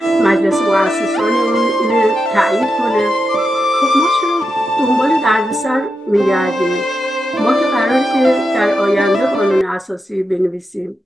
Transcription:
0.00 1.73 C4 medium
0.00 0.51 D4 medium
0.00 2.29 G4 medium
0.00 1.73 A4 medium
0.00 0.34 E5 loud
0.00 0.37 E5 medium
0.06 0.12 E4 soft
0.12 0.18 E4 medium
0.19 3.67 E4 soft
0.51 4.25 D4 medium
0.51 0.88 D5 loud
0.51 1.17 D5 medium
0.86 1.21 E5 medium
1.19 1.53 C5 medium
1.19 1.53 C6 loud
1.19 1.46 C6 medium
1.46 1.56 D6 medium
1.54 2.99 C5 medium
1.54 1.83 C6 loud
1.54 1.89 C6 medium
1.83 1.93 C6 medium
1.89 2.61 A4 medium
1.89 2.31 A5 medium
1.89 2.16 A5 medium
2.16 2.27 G5 medium
2.25 2.64 E5 loud
2.60 4.41 A4 medium
2.60 2.95 A5 medium
2.60 3.00 A5 medium
2.90 3.34 D5 medium
2.94 3.28 C6 medium
2.99 5.63 C5 medium
2.99 3.37 C6 medium
3.29 3.40 D6 medium
3.34 5.80 D5 medium
3.34 4.44 D6 loud
3.38 3.48 E6 medium
3.46 3.56 D6 medium
3.55 3.65 E6 medium
3.64 3.75 D6 medium
3.73 3.82 E6 medium
3.81 4.05 D6 loud
4.04 4.42 C6 medium
4.41 4.47 A4 medium
4.41 5.83 A5 medium
4.41 5.83 A5 loud
4.48 4.56 A4 medium
4.56 4.60 A4 medium
4.61 4.67 A4 medium
4.68 4.76 A4 medium
4.77 4.85 A4 medium
4.85 4.93 A4 medium
4.94 5.00 A4 soft
5.00 5.08 A4 medium
5.09 5.15 A4 medium
5.16 5.24 A4 medium
5.24 5.30 A4 soft
5.31 8.23 A4 medium
5.51 7.38 D4 medium
6.16 9.61 C4 medium
6.16 7.38 C5 loud
6.16 7.38 C5 medium
7.33 8.25 E4 medium
7.33 7.89 D5 medium
7.33 7.89 D5 loud
7.39 8.97 D4 medium
7.90 9.61 G4 medium
7.90 8.10 G5 medium
7.90 8.27 G5 loud
8.10 8.15 D6 soft
8.10 8.12 E6 soft
8.14 8.20 A5 soft
8.14 8.18 C6 soft
8.21 8.62 E5 medium
8.21 8.63 E5 medium
8.21 8.26 G5 soft
8.26 9.14 E4 medium
8.61 8.97 D5 medium
8.61 8.96 D5 medium
8.97 9.34 D4 medium
8.97 9.16 D5 medium
8.97 9.17 D5 medium
9.14 9.26 E4 medium
9.14 9.36 E5 medium
9.14 9.34 E5 medium
9.26 9.61 E4 medium
9.34 9.61 D4 medium
9.34 9.52 D5 medium
9.34 9.51 D5 medium
9.50 9.61 C5 medium

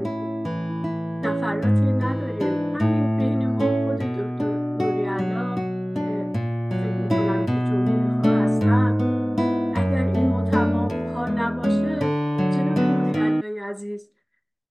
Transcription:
0.00 1.58 A2 medium
0.00 0.84 C#4 soft
0.05 0.68 E4 medium
0.45 1.62 E3 soft
0.84 1.62 E4 soft
1.23 1.62 C#4 medium
1.62 2.75 G#2 medium
2.01 2.39 E3 soft
2.40 2.75 E3 soft
2.40 2.75 D4 medium
2.80 3.95 A2 medium
3.20 3.58 A3 soft
3.59 3.95 A3 soft
3.59 3.95 C#4 medium
4.00 6.30 B2 medium
4.40 5.56 D4 medium
4.80 5.41 F#4 medium
5.19 6.33 F#3 medium
5.57 6.33 F#4 medium
5.96 6.33 D4 medium
6.34 7.44 A#2 medium
6.71 7.09 F#3 medium
7.10 7.44 F#3 medium
7.10 7.44 E4 medium
7.47 8.58 B2 medium
7.86 8.22 A3 medium
8.23 8.58 A3 medium
8.23 8.58 D4 medium
8.61 9.72 G#2 medium
8.99 9.36 B3 medium
9.38 9.72 B3 medium
9.38 9.72 E4 medium
9.76 10.85 F#2 medium
10.14 10.51 A3 medium
10.52 10.86 A3 medium
10.52 10.86 D4 medium
10.90 11.98 E2 medium
11.27 11.62 G#3 medium
11.63 11.97 G#3 medium
11.63 11.97 C#4 medium
12.01 13.11 D3 medium
12.38 12.75 F#3 medium
12.76 13.11 F#3 medium
12.76 13.11 B3 medium
13.14 13.42 D#3 medium

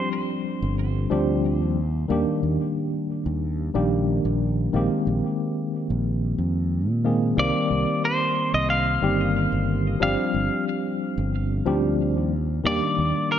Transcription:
0.00 1.07 F3 medium
0.00 1.07 G3 medium
0.00 1.07 C4 medium
0.00 1.08 D4 medium
0.00 1.08 G4 loud
0.62 1.06 G1 medium
1.10 1.61 D2 medium
1.10 1.29 F3 loud
1.10 1.29 G3 medium
1.10 1.29 C4 medium
1.10 1.29 D4 medium
1.10 1.30 G4 loud
1.61 2.04 D#2 medium
2.08 2.24 D#2 loud
2.08 3.70 D#3 loud
2.08 3.71 G3 medium
2.08 3.71 A#3 medium
2.08 3.71 D4 medium
2.08 3.72 G4 loud
2.43 2.56 D#2 medium
3.26 3.69 D#2 medium
3.74 4.19 A#1 loud
3.74 3.92 D#3 medium
3.74 3.93 G3 medium
3.74 3.93 A#3 medium
3.74 3.93 D4 medium
3.74 3.93 G4 loud
4.25 4.68 A#1 loud
4.73 4.87 A#1 medium
4.73 6.34 D#3 medium
4.73 6.35 G#3 medium
4.73 6.35 A#3 medium
4.73 6.36 C4 medium
4.73 6.36 G4 loud
5.07 5.20 A#1 medium
5.90 6.33 A#1 medium
6.38 6.89 F2 medium
6.89 7.32 A#2 medium
7.04 7.33 D#3 medium
7.04 7.34 G#3 medium
7.04 7.34 A#3 medium
7.04 7.34 C4 medium
7.04 7.34 G#4 medium
7.36 7.51 C2 loud
7.36 8.98 D#3 medium
7.36 8.98 G3 medium
7.36 8.99 A#3 medium
7.36 8.99 C4 medium
7.36 9.00 G4 loud
7.36 8.05 D5 loud
7.71 7.84 C2 medium
8.05 8.54 C5 medium
8.54 8.97 C2 loud
8.54 8.70 D#5 loud
8.70 10.01 F5 loud
9.02 9.46 G1 medium
9.02 9.20 D#3 medium
9.02 9.21 G3 medium
9.02 9.21 A#3 medium
9.02 9.21 C4 medium
9.02 9.21 G4 loud
9.52 9.96 G1 medium
10.00 10.15 G1 loud
10.00 11.62 F3 loud
10.00 11.62 G3 medium
10.00 11.63 C4 medium
10.00 11.63 D4 medium
10.00 11.63 G4 loud
10.00 10.64 F5 medium
10.34 10.48 G1 medium
11.18 11.61 G1 loud
11.65 12.17 D2 loud
11.65 11.84 F3 loud
11.65 11.84 G3 medium
11.65 11.84 C4 medium
11.65 11.85 D4 medium
11.65 11.85 G4 loud
12.17 12.60 D#2 loud
12.64 12.78 D#2 loud
12.64 13.39 D#3 loud
12.64 13.39 G3 medium
12.64 13.39 A#3 medium
12.64 13.39 D4 medium
12.64 13.39 G4 loud
12.64 13.31 D5 loud
12.98 13.12 D#2 medium
13.32 13.39 A#4 medium

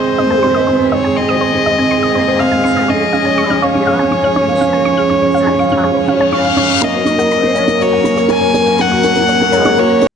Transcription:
0.00 2.86 D#3 medium
0.00 6.79 G#3 medium
0.00 0.19 C4 medium
0.00 2.86 C4 medium
0.00 1.05 G#4 medium
0.00 6.79 G#4 medium
0.00 0.31 C5 medium
0.00 0.93 C5 medium
0.00 0.56 D#5 medium
0.18 0.26 C4 medium
0.18 0.24 D#5 medium
0.31 0.43 C5 medium
0.31 0.36 G#5 medium
0.43 0.51 C4 medium
0.43 0.48 C6 medium
0.55 0.68 D#5 medium
0.55 0.60 D#6 medium
0.67 0.80 C4 medium
0.67 0.71 C5 medium
0.92 1.04 C4 medium
0.92 1.18 C#5 medium
0.92 0.98 D#5 medium
1.04 1.17 G#4 medium
1.04 1.10 G#5 medium
1.16 1.25 C4 medium
1.16 2.42 D#5 medium
1.16 1.22 C6 medium
1.29 1.42 C5 medium
1.29 1.34 D#6 medium
1.41 1.45 C5 medium
1.55 1.66 C4 medium
1.66 1.72 D#5 medium
1.66 1.78 D#5 medium
1.78 1.91 C4 medium
1.78 1.84 G#5 medium
1.91 2.03 G#4 medium
1.91 1.96 C6 medium
2.03 2.08 D#6 medium
2.15 2.23 C4 medium
2.15 2.19 C5 medium
2.28 2.40 C5 medium
2.39 2.47 C4 medium
2.39 2.45 D#5 medium
2.39 2.91 F5 medium
2.52 2.64 D#5 medium
2.52 2.57 G#5 medium
2.64 2.77 C4 medium
2.64 2.70 C6 medium
2.76 2.82 D#6 medium
2.88 6.79 F3 medium
2.88 3.01 C#4 medium
2.88 6.79 C#4 medium
2.88 2.92 C#5 medium
2.88 3.65 D#5 medium
3.01 3.13 G#4 medium
3.13 3.21 C#4 medium
3.13 3.19 F5 medium
3.25 3.38 C#5 medium
3.25 3.31 G#5 medium
3.38 3.43 C#6 medium
3.50 3.62 C#4 medium
3.50 3.56 F6 medium
3.62 3.66 C#5 medium
3.62 6.34 C#5 medium
3.62 3.74 F5 medium
3.75 3.87 C#4 medium
3.87 3.99 G#4 medium
3.87 3.93 F5 medium
3.99 4.05 G#5 medium
4.11 4.19 C#4 medium
4.11 4.17 C#6 medium
4.23 4.36 C#5 medium
4.23 4.30 F6 medium
4.36 4.44 C#4 medium
4.36 4.40 C#5 medium
4.48 4.61 F5 medium
4.61 4.73 C#4 medium
4.61 4.66 F5 medium
4.73 4.79 G#5 medium
4.85 4.97 C#4 medium
4.85 4.91 C#6 medium
4.97 5.10 G#4 medium
4.97 5.03 F6 medium
5.10 5.17 C#4 medium
5.10 5.13 C#5 medium
5.22 5.34 C#5 medium
5.34 5.40 F5 medium
5.47 5.59 C#4 medium
5.47 5.53 G#5 medium
5.59 5.71 F5 medium
5.59 5.65 C#6 medium
5.72 5.84 C#4 medium
5.72 5.77 F6 medium
5.84 5.96 G#4 medium
5.84 5.87 C#5 medium
5.84 reverse cymbal medium
6.07 6.15 C#4 medium
6.07 6.14 F5 medium
6.20 6.32 C#5 medium
6.20 6.26 G#5 medium
6.32 6.40 C#4 medium
6.32 6.85 F5 medium
6.32 6.38 C#6 medium
6.44 6.57 F5 medium
6.44 6.51 F6 medium
6.56 6.69 C#4 medium
6.56 6.61 C#5 medium
6.82 10.07 F#3 medium
6.82 6.94 A#3 medium
6.82 10.07 A#3 medium
6.82 10.07 C#4 medium
6.82 6.85 A#4 medium
6.82 10.07 A#4 medium
6.82 7.84 D#5 medium
6.82 closed hi-hat soft
6.82 riser medium
6.93 7.06 F#4 medium
7.05 7.14 A#3 medium
7.05 7.12 C#5 medium
7.05 closed hi-hat medium
7.18 7.31 A#4 medium
7.18 7.25 F#5 medium
7.18 closed hi-hat soft
7.31 7.37 A#5 medium
7.31 closed hi-hat soft
7.43 7.56 A#3 medium
7.43 7.49 C#6 medium
7.55 7.60 A#4 medium
7.55 7.68 C#5 medium
7.55 closed hi-hat medium
7.68 7.80 A#3 medium
7.68 closed hi-hat soft
7.79 7.92 F#4 medium
7.79 7.86 C#5 medium
7.79 8.31 C#5 medium
7.79 closed hi-hat soft
7.93 7.98 F#5 medium
8.04 8.12 A#3 medium
8.04 8.11 A#5 medium
8.04 closed hi-hat medium
8.17 8.29 A#4 medium
8.17 8.23 C#6 medium
8.17 closed hi-hat soft
8.28 8.37 A#3 loud
8.28 8.33 A#4 medium
8.28 closed hi-hat soft
8.33 8.83 G#5 medium
8.41 8.54 C#5 medium
8.54 8.66 A#3 loud
8.54 8.60 C#5 medium
8.54 closed hi-hat medium
8.67 8.72 F#5 medium
8.67 closed hi-hat soft
8.78 8.91 A#3 medium
8.78 9.81 F#5 medium
8.78 8.85 A#5 medium
8.78 closed hi-hat medium
8.91 9.03 F#4 medium
8.91 8.97 C#6 medium
9.03 9.11 A#3 medium
9.03 9.07 A#4 medium
9.03 closed hi-hat medium
9.15 9.28 A#4 medium
9.15 closed hi-hat medium
9.28 9.34 C#5 medium
9.28 closed hi-hat soft
9.41 9.53 A#3 medium
9.41 9.46 F#5 medium
9.52 9.65 C#5 medium
9.52 9.58 A#5 medium
9.52 closed hi-hat medium
9.64 9.77 A#3 medium
9.64 9.71 C#6 medium
9.64 closed hi-hat soft
9.77 9.90 F#4 medium
9.77 9.81 A#4 medium
9.77 10.07 C#5 medium
9.77 closed hi-hat soft
10.01 10.07 A#3 medium
10.01 10.07 C#5 medium
10.01 closed hi-hat medium

